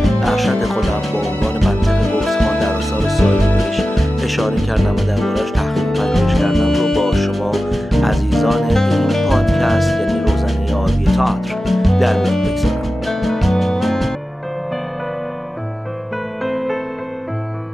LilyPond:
<<
  \new Staff \with { instrumentName = "String section" } { \time 4/4 \key g \major \tempo 4 = 153 <a' g'' c'''>2 <fis'' b'' e'''>2 | <b' a'' e'''>1~ | <b' a'' e'''>1 | r1 |
r1 | r1 | r1 | r1 |
r1 | }
  \new Staff \with { instrumentName = "Tenor saxophone" } { \time 4/4 \key g \major c'8 b8 a8 g8 fis2 | r8 e'8 d'8 e'4. r8 e'8 | d'8 e'4. r2 | r4 g4 a4 b8 c'8 |
d'2. r4 | r4 bes4 c'4 d'8 e'8~ | e'2. r4 | r4 a4 b4 d'4 |
r4 a4 b4 c'4 | }
  \new Staff \with { instrumentName = "Nylon-string guitar" } { \time 4/4 \key g \major << { <g c' e'>8 r8 <g c' e'>8 r8 <c' fis' b'>4. r8 | <b e' a'>4 <b e' a'>4. <b e' a'>4. | <b e' a'>4 r8 <b e' a'>4. <b e' a'>8 r8 | <b e' a'>8 r8 <b e' a'>4 r8 <b e' a'>4 <f c' e'>8~ |
<f c' e'>4. <b f'>4. <b f' aes'>4 | <ees bes d'>8 r8 <ees bes d'>4 r8 <ees bes d'>4 <e bes d'>8~ | <e bes d'>4. <e ais>4. <e ais d'>8 r8 | <fis a d'>4. <fis a d'>4. <fis a d'>8 r8 |
<a c' dis'>4. <a dis'>4. <a c' dis'>4 | } \\ { a,2 d2 | g2 d2 | g2 d2 | g2 d2 |
d2 g2 | c2 g,2 | fis,2 cis2 | b,2 fis,2 |
b,2 fis2 | } >> }
  \new Staff \with { instrumentName = "Upright bass" } { \clef bass \time 4/4 \key g \major a,,8 a,,8 r4 d,4. d,8 | g,,8 g,,8 r4 d,4. g,,8 | g,,8 g,,8 r4 d,4. g,,8 | g,,8 g,,8 r4 d,4. g,,8 |
d,8 d,8 r4 g,,4. b,,8 | c,8 c,8 r4 g,4. g,,8 | fis,,8 fis,,8 r4 cis,4. fis,,8 | b,,8 b,,8 r4 fis,4. b,,8 |
b,,8 b,,8 r4 fis,4. b,,8 | }
  \new DrumStaff \with { instrumentName = "Drums" } \drummode { \time 4/4 <bd sn>8 sn8 <ss sn>8 <bd sn>8 <bd ss sn>8 sn8 sn8 <bd sn>8 | <bd ss sn>8 sn8 sn8 <bd ss sn>8 <bd sn>8 sn8 <ss sn>8 <bd sn>8 | <bd sn>8 sn8 <ss sn>8 <bd sn>8 <bd ss sn>8 sn8 sn8 <bd sn>8 | <bd ss sn>8 sn8 sn8 <bd ss sn>8 <bd sn>8 sn8 <ss sn>8 <bd sn>8 |
<bd sn>8 sn8 <ss sn>8 <bd sn>8 <bd ss sn>8 sn8 sn8 <bd sn>8 | <bd ss sn>8 sn8 sn8 <bd ss sn>8 <bd sn>8 sn8 <ss sn>8 <bd sn>8 | <bd sn>8 sn8 <ss sn>8 <bd sn>8 <bd ss sn>8 sn8 sn8 <bd sn>8 | <bd ss sn>8 sn8 sn8 <bd ss sn>8 <bd sn>8 sn8 <ss sn>8 <bd sn>8 |
<bd sn>8 sn8 <ss sn>8 <bd sn>8 <bd ss sn>8 sn8 sn8 <bd sn>8 | }
>>